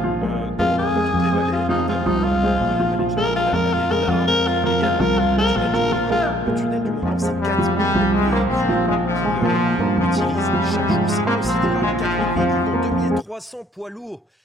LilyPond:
<<
  \new Staff \with { instrumentName = "Upright piano" } { \time 4/4 \key bes \dorian \tempo 4 = 163 <f f' f''>8 <aes aes' bes'>4 <aes aes' bes'>4 <aes aes' bes'>4 <aes aes' c''>8~ | <aes aes' c''>8 <f f' f''>8 <aes aes' c''>8 <f f' f''>4 <aes aes' c''>4 <f f' f''>8 | <f f' f''>8 <aes aes' bes'>4 <aes aes' bes'>4 <aes aes' bes'>4 <aes aes' c''>8~ | <aes aes' c''>8 <f f' f''>8 <aes aes' c''>8 <f f' f''>4 <aes aes' c''>4 <f f' f''>8 |
<f f' f''>8 <aes aes' bes'>4 <aes aes' bes'>4 <aes aes' bes'>4 <aes aes' c''>8 | r8 <f f' f''>8 <aes aes' aes''>8 <f f' f''>4 <c' c'' c'''>4 <f f' f''>8 | <f f' f''>4 <aes aes' aes''>8 <f f' f''>4 <bes bes' bes''>4 <aes aes' aes''>8~ | <aes aes' aes''>8 <f f' f''>8 <aes aes' aes''>8 <f f' f''>4 <c' c'' c'''>4 <f f' f''>8 |
<f f' f''>4 <aes aes' aes''>8 <f f' f''>4 <bes bes' bes''>4 <aes aes' aes''>8 | }
  \new Staff \with { instrumentName = "Tenor saxophone" } { \time 4/4 \key bes \dorian r4. f'8 aes'2 | f'8 ees'8 f'8 ees'8 f'2 | r8 bes'8 f'8 bes'8 f'8 bes'8 f'8 bes'8 | f'8 bes'8 f'8 bes'8 f'8 bes'8 f'8 bes'8 |
f'8 f'8 r2. | r1 | r1 | r1 |
r1 | }
  \new Staff \with { instrumentName = "Trombone section" } { \clef bass \time 4/4 \key bes \dorian r1 | r1 | r1 | r1 |
r2. <aes, f>8 <aes, f>8 | <c g>4 <c g>4 <c aes>8 <des bes>8 <f c'>4 | <des aes>8 <aes, f>4 <aes, f>4. <aes, f>8 <aes, f>8 | <c g>4 <c g>4 <c aes>8 <des bes>8 <f c'>4 |
<des aes>8 <aes, f>4 <aes, f>4. <aes, f>8 <aes, f>8 | }
  \new Staff \with { instrumentName = "Fingered electric bass" } { \clef bass \time 4/4 \key bes \dorian bes,,4. f,4. f,4~ | f,4. c,4. bes,,4~ | bes,,4. f,4. f,4~ | f,4. c,4. bes,,4~ |
bes,,4. bes,4. f,4~ | f,4. c,4. bes,,4~ | bes,,4. bes,4 g,8 f,4~ | f,4. aes,4. bes,,4~ |
bes,,4. f,4. f,4 | }
>>